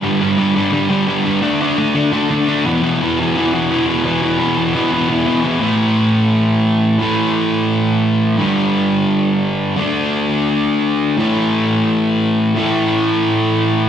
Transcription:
\new Staff \with { instrumentName = "Overdriven electric guitar" } { \clef bass \time 4/4 \key e \phrygian \tempo 4 = 172 <g, d g>8 <g, d g>8 <g, d g>8 <g, d g>8 <g, d g>8 <g, d g>8 <g, d g>8 <g, d g>8 | <d a d'>8 <d a d'>8 <d a d'>8 <d a d'>8 <d a d'>8 <d a d'>8 <d a d'>8 <e, b, e>8 | <e, b, e>8 <e, b, e>8 <e, b, e>8 <e, b, e>8 <e, b, e>8 <e, b, e>8 <e, b, e>8 <e, b, e>8 | <e, b, e>8 <e, b, e>8 <e, b, e>8 <e, b, e>8 <e, b, e>8 <e, b, e>8 <e, b, e>8 <e, b, e>8 |
\key d \mixolydian <a, e a>1 | <a, e a>1 | <g, d g>1 | <d a d'>1 |
<a, e a>1 | <a, e a>1 | }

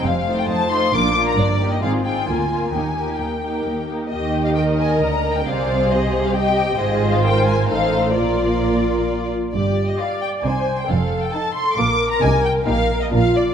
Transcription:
<<
  \new Staff \with { instrumentName = "Violin section" } { \time 3/4 \key ees \major \tempo 4 = 134 f''8. g''16 a''8 c'''8 d'''8. bes''16 | d''8. ees''16 f''8 g''8 aes''4 | aes''4 g''4. r8 | ees''8. f''16 g''8 aes''8 bes''8. g''16 |
f''4 ees''8. f''16 g''4 | ees''8. f''16 g''8 aes''8 f''4 | d''2~ d''8 r8 | d''8. ees''16 f''8 g''8 aes''8. g''16 |
f''8. g''16 a''8 c'''8 d'''8. bes''16 | aes''8 g''8 f''8. ees''16 f''8 d''8 | }
  \new Staff \with { instrumentName = "Violin section" } { \time 3/4 \key ees \major << { r8 <f' c''>4 <f' c''>8 <f' bes'>8 <f' bes'>8 | r8 <g' bes'>8 <f' aes'>8 <f' aes'>8 <f' bes'>8 <f' bes'>8 | <g' bes'>8 <g' bes'>4 <g' bes'>4 <g' bes'>8 | ees''2. |
d''4 c''4 ees''4 | c''2 c''4 | bes'2~ bes'8 r8 | r4 b'4 c''4 |
r4 a'4 bes'4 | aes'4 g'4 bes'4 | } \\ { r2. | r2. | r2. | g'4 bes'2 |
aes'2 g'4 | f'2 ees'4 | f'2~ f'8 r8 | r4 f'4 ees'4 |
r4 ees'4 f'4 | ees'4 ees'4 d'4 | } >> }
  \new Staff \with { instrumentName = "Viola section" } { \time 3/4 \key ees \major r8 <a ees'>4 <a ees'>8 <bes d'>8 <bes d'>8 | r8 <bes ees'>8 <c' ees'>8 <c' ees'>8 <bes f'>8 <bes f'>8 | <bes ees'>8 <bes ees'>4 <bes ees'>4 <bes ees'>8 | g'4 bes'2 |
c''4 g'2 | aes'4 bes'4 a'4 | f'2~ f'8 r8 | g'4 d''4 c''4 |
a'2 bes'4~ | bes'4 bes'4 f'4 | }
  \new Staff \with { instrumentName = "Cello section" } { \clef bass \time 3/4 \key ees \major f,4 f,4 bes,4 | g,4 aes,4 d,4 | ees,4 ees,4 ees,4 | ees2 d4 |
c2. | aes,2 a,4 | bes,2~ bes,8 r8 | g,4 r4 c4 |
f,4 r4 bes,4 | c4 bes,4 bes,4 | }
  \new Staff \with { instrumentName = "Double bass section" } { \clef bass \time 3/4 \key ees \major f,,4 r4 bes,,4 | g,,4 aes,,4 d,4 | ees,4 r2 | ees,2 d,4 |
c,2. | aes,,2 a,,4 | bes,,2~ bes,,8 r8 | g,,4 r4 c,4 |
f,,4 r4 bes,,4 | c,4 bes,,4 bes,,4 | }
>>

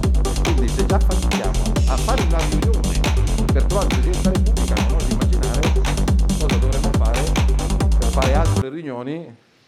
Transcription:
<<
  \new Staff \with { instrumentName = "Synth arpeggio sound" } { \clef bass \time 4/4 \key g \minor \tempo 4 = 139 g16 r16 g'16 r16 g16 g'16 r16 g16 g16 r16 g16 r16 g16 g'16 r16 a16 | g16 r16 g'16 r16 g16 g'16 r16 g16 g16 r16 g16 r16 g16 g'16 r16 a16 | g16 r16 g'16 r16 g16 g'16 r16 g16 g16 r16 g16 r16 g16 g'16 r16 a16 | g16 r16 g'16 r16 g16 g'16 r16 g16 g16 r16 g16 r16 g16 g'16 r16 a16 |
g16 r16 g'16 r16 g16 g'16 r16 g16 g16 r16 bes16 r16 bes16 g16 r16 g16 | }
  \new Staff \with { instrumentName = "Analog synth bass" } { \clef bass \time 4/4 \key g \minor r16 g,,16 g,,16 g,,16 r16 g,,16 g,,16 g,,16 r16 a,,16 bes,,16 bes,,16 r16 f,,16 f,,16 f,,16 | r16 g,,16 g,,16 g,,16 r16 g,,16 g,,16 g,,16 r16 g,,16 g,,16 g,,16 r16 g,16 f,,16 f,,16 | r16 g,,16 g,,16 g,,16 r16 g,,16 g,,16 g,,16 r16 a,,16 bes,,16 bes,,16 r16 d,,16 d,,16 d,,16 | r16 g,,16 g,,16 g,,16 r16 g,,16 g,,16 g,,16 r16 g,,16 g,,16 g,,16 r16 g,16 f,,16 f,,16 |
r16 g,,16 g,,16 g,,16 r16 g,,16 g,,16 g,,16 r16 a,,16 bes,,16 bes,,16 r16 g,16 g,16 g,16 | }
  \new DrumStaff \with { instrumentName = "Drums" } \drummode { \time 4/4 <hh bd>16 hh16 hho16 hh16 <hc hh bd>16 hh16 hho16 hh16 <hh bd>16 hh16 hho16 hh16 <hc hh>16 hh16 hho16 hh16 | <cymc hh bd>16 hh16 hho16 hh16 <hc hh bd>16 hh16 <hc hho>16 hh16 <hh bd>16 hh16 hho16 hh16 <hc hh bd>16 hh16 hho16 hh16 | <hh bd>16 hh16 hho16 hh16 <hc hh bd>16 hh16 hho16 hh16 <hh bd>16 hh16 hho16 hh16 <hc hh bd>16 hh16 hho16 hh16 | <hh bd>16 hh16 hho16 hh16 <hc hh bd>16 hh16 <hc hho>16 hh16 <hh bd>16 hh16 hho16 hh16 <hc hh bd>16 hh16 hho16 hh16 |
<hh bd>16 hh16 <hc hho>16 hh16 <hc hh bd>16 hh16 hho16 hh16 <hh bd>16 hh16 hho16 hh16 <hc hh bd>16 hh16 hho16 hh16 | }
>>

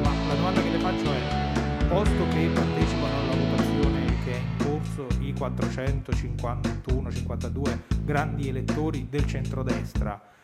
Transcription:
<<
  \new Staff \with { instrumentName = "Tonewheel organ" } { \time 4/4 \key a \major \tempo 4 = 118 <a cis' e' a'>2 <a d' fis' a'>2 | <b e' gis' b'>4. <cis' e' a' b'>2~ <cis' e' a' b'>8 | r1 | r1 |
r1 | }
  \new Staff \with { instrumentName = "Twelve-string acoustic guitar" } { \time 4/4 \key a \major <a, e a cis' e'>8 <a cis' e'>8 <a, e a cis' e'>8 <a cis' e'>8 <d a d' fis'>8 <a d' fis'>8 <d a d' fis'>4 | <e, b, e gis b e'>8 <e gis b e'>8 <e, b, e gis b e'>8 <b cis' e'>8 <e b cis' e'>8 <b cis' e'>8 <a, e b cis' e'>4 | r1 | r1 |
r1 | }
  \new Staff \with { instrumentName = "Overdriven electric guitar" } { \time 4/4 \key a \major <a, e a cis' e'>2 <d a d' fis'>2 | <e, b, e gis b e'>4. <a, e a cis' e'>2~ <a, e a cis' e'>8 | r1 | r1 |
r1 | }
  \new Staff \with { instrumentName = "Picked electric bass" } { \clef bass \time 4/4 \key a \major a,,8 a,,4. d,8 cis,4 dis,8 | e,4. a,,4 a,,4 e,8 | a,,2 b,,4. gis,,16 r16 | g,,4. e,,2 a,,8 |
a,,2 a,,4. cis,16 r16 | }
  \new DrumStaff \with { instrumentName = "Drums" } \drummode { \time 4/4 <cymc bd>8 cymr8 <cymr sn>8 cymr8 cymr8 cymr8 <cymr sn>8 <bd cymr>8 | <bd cymr>8 cymr8 <cymr sn>8 <cymc bd>8 r8 cymr8 <cymr sn>8 <bd cymr>8 | <cymc bd>8 hh8 <hh sn>8 hh8 <hh bd>8 hh8 <hh sn>8 <hh bd>8 | <hh bd>8 hh8 <hh sn>8 <hh bd>8 hh8 hh8 <hh sn>8 <hh bd>8 |
hh8 hh8 <hh sn>8 hh8 <hh bd>8 hh8 <hh sn>8 <hh bd>8 | }
>>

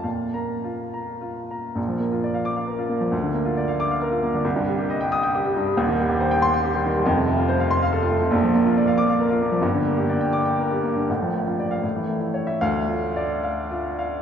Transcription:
<<
  \new Staff \with { instrumentName = "Upright piano" } { \time 6/8 \key bes \major \tempo 4. = 89 << { r8 bes''8. r4. r16 | r4. d'''8 r4 | r4. d'''8 r4 | r4. ees'''8 r4 |
r4. c'''8 r4 | \key d \minor r4. c'''8 r4 | r4. d'''8 r4 | r4. d'''8 r4 |
r4 r16 f''16 r4 r16 e''16 | f''8. r2 r16 | } \\ { f''4 f'8 bes''8 f'8 bes''8 | r2. | r2. | r2. |
r2. | r2. | r2. | r2. |
r2. | r8 f'8 d''8 f''8 f'8 f''8 | } >> }
  \new Staff \with { instrumentName = "Upright piano" } { \time 6/8 \key bes \major bes,8 bes8. r4. r16 | <bes,, bes,>16 f16 bes16 f'16 d''16 f''8 f''16 bes'16 f'16 bes16 f16 | d,16 d16 bes16 f'16 d''16 f''8 f''16 bes'16 f'16 bes16 d16 | c,16 g,16 g16 g'16 ees''16 g''8 g''16 g'16 g16 g,16 g16 |
<ees,, ees,>16 ees16 g16 g'16 c''16 g''8 g''16 g'16 g16 ees16 g16 | \key d \minor <f,, f,>16 c16 a16 f'16 c''16 f''8 f''16 a'16 f'16 a16 c16 | <bes,, bes,>16 f16 bes16 f'16 d''16 f''8 f''16 bes'16 f'16 bes16 f16 | <g,, g,>16 d16 bes16 g'16 d''16 g''8 g''16 bes'16 g'16 bes16 d16 |
<a,, a,>16 f16 a16 f'16 d''8 a,16 e16 a16 e'16 cis''8 | d,8 a8. r4. r16 | }
>>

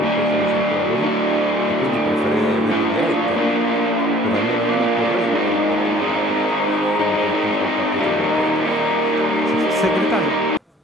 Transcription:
\new Staff \with { instrumentName = "Overdriven electric guitar" } { \time 4/4 \key ees \major \tempo 4 = 91 <ees, bes, ees g bes ees'>4. <ees, bes, ees g bes ees'>2~ <ees, bes, ees g bes ees'>8 | <bes, f bes d' f'>4 <f bes d' f'>4. <bes d' f'>8 <f bes d' f'>8 <bes d' f'>8 | <aes, ees aes c' ees'>4 <ees aes c' ees'>4. <aes c' ees'>8 <ees aes c' ees'>8 <aes c' ees'>8 | <ees, bes, ees g bes ees'>4 <ees g bes ees'>4. <ees g bes ees'>8 <ees g bes ees'>8 <ees g bes ees'>8 | }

